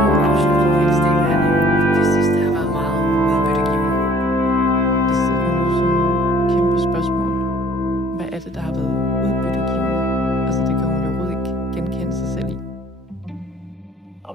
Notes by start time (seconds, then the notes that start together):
0.07 D2 G3 F4 C5
0.65 F3
1.25 G1 E3 F4 G4 B4
1.89 D3
2.53 C2 D3 E4 C5
3.90 C3 C4 C5
5.38 F4
6.92 E4
8.52 C2 C3 C4 E4 E5